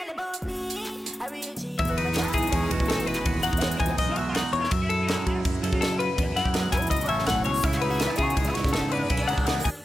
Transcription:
0.34 closed hi-hat
0.70 closed hi-hat
1.06 closed hi-hat
1.42 closed hi-hat
1.79 clean electric guitar E2 E4 E5, fingered electric bass E2, kick, ride
1.89 clean electric guitar F#4
1.97 clean electric guitar D#4 B4, ride
2.16 clean electric guitar E3 G#3, snare, ride
2.33 fingered electric bass E3, clean electric guitar D#4 G#4, kick, ride
2.52 fingered electric bass E2, clean electric guitar G#3, kick, ride
2.70 fingered electric bass E2, clean electric guitar B2 F#4, ride
2.80 fingered electric bass E3, kick
2.88 clean electric guitar D#4 A4, snare, ride
3.06 clean electric guitar G#3 B4, ride
3.25 fingered electric bass D#2, clean electric guitar E2 F#4, kick, ride
3.43 fingered electric bass E2, clean electric guitar D#4 F#5, ride
3.53 fingered electric bass E2, kick
3.61 clean electric guitar E3 G#3, snare, ride
3.80 fingered electric bass E2, clean electric guitar D#4 G#5, kick, ride
3.98 fingered electric bass B1, clean electric guitar G#3 D#5, kick, ride
4.16 clean electric guitar B2 F#4 E5, ride
4.35 clean electric guitar D#4 F#5, snare, ride
4.53 fingered electric bass E2, clean electric guitar C#5, ride
4.64 snare
4.71 clean electric guitar F#2 E5, fingered electric bass F#2, kick, ride
4.89 clean electric guitar E4 A4, ride
5.08 clean electric guitar F#3 G#3, snare, ride
5.27 fingered electric bass F#3, clean electric guitar E4, kick, ride
5.45 fingered electric bass F#2, kick, ride
5.63 fingered electric bass F#2, clean electric guitar C#3 A4, ride
5.73 fingered electric bass F#3, kick
5.81 clean electric guitar E4 A4, snare, ride
5.99 clean electric guitar B4, ride
6.16 fingered electric bass E2, clean electric guitar F#2, kick, ride
6.36 fingered electric bass F#2, clean electric guitar E4 F#5, snare, ride
6.45 fingered electric bass F#2, kick
6.53 clean electric guitar F#3 G#3, snare, ride
6.72 fingered electric bass F#2, clean electric guitar E4 G#5, kick, ride
6.90 fingered electric bass C#2, clean electric guitar D#5, kick, ride
7.09 fingered electric bass A1, clean electric guitar C#3 A4 E5, ride
7.19 snare
7.26 fingered electric bass B1, clean electric guitar A2 F#5, snare, ride
7.45 fingered electric bass C#2, clean electric guitar B2 C#5, ride
7.63 fingered electric bass C#2, clean electric guitar C#3 E4 E5, kick, ride
7.82 clean electric guitar D#4 B4, ride
8.00 clean electric guitar E3 G#3, snare, ride
8.10 clean electric guitar B3
8.18 fingered electric bass C#3, clean electric guitar D#4 G#4, kick, ride
8.37 fingered electric bass C#2, clean electric guitar G#3, kick, ride
8.47 clean electric guitar B3
8.55 fingered electric bass C#2, clean electric guitar G#2 E4, snare, ride
8.64 fingered electric bass C#3, kick, snare
8.73 clean electric guitar D#4 A4, snare, ride
8.92 clean electric guitar B3 B4, ride
9.10 fingered electric bass B1, clean electric guitar C#3 E4, kick, ride
9.28 fingered electric bass C#2, clean electric guitar D#4 F#5, ride
9.38 fingered electric bass C#2, kick
9.47 clean electric guitar E3 B3, snare, ride
9.64 fingered electric bass C#2, clean electric guitar D#4 G#5, kick, ride

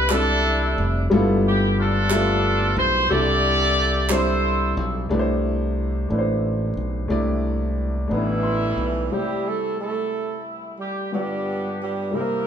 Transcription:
Already playing: fingered electric bass C2, upright piano C3 G3 C4 D4 E4
0.09 upright piano G3 C4 D4 E4 A4, horn section D4 E4 A4, clap
0.78 fingered electric bass F1
1.10 upright piano G2 G3 A3 E4 F4 A4
1.17 upright piano B3
1.48 horn section G4
1.80 horn section D4 F4 A4
2.10 upright piano G3 A3 F4 A4 E5, clap
2.18 upright piano B3
2.77 fingered electric bass B1, horn section C5
3.10 fingered electric bass C2, upright piano C3 G3 C4 D4 E4 A4, horn section G4 A4 D5
4.09 upright piano G3 C4 D4 E4 C5, horn section E4 A4 C5, clap
4.77 fingered electric bass B1
5.09 fingered electric bass C2, upright piano C3 A3 D4 E4 B4
5.19 upright piano C5
6.09 fingered electric bass A1, upright piano A3 D4 E4 B4
6.19 upright piano C5
6.77 fingered electric bass B1
7.08 fingered electric bass C2, upright piano C3 A3 D4 E4 D5
8.08 fingered electric bass A1, upright piano A3 B3 D4 D#4
8.12 horn section G3 A3 E4
8.16 tenor saxophone E3, upright piano E4
8.43 upright piano C6
8.78 fingered electric bass B1
9.08 upright piano C2 C3 A3 D#4
9.12 tenor saxophone G3, horn section E4 G4, upright piano G4 C5
9.17 upright piano E4
9.47 tenor saxophone A3, horn section A4
9.80 tenor saxophone A3, horn section E4 A4
10.79 tenor saxophone G3, horn section G4
11.11 upright piano G1 G2 B3 F4 G4 D5, tenor saxophone G3, horn section B3 D4 G4
11.80 tenor saxophone G3, horn section G4
12.11 upright piano C2 C3 A#3 E4 G4 A#4, horn section E4 G4 A#4
12.16 tenor saxophone A#3
12.20 upright piano C5

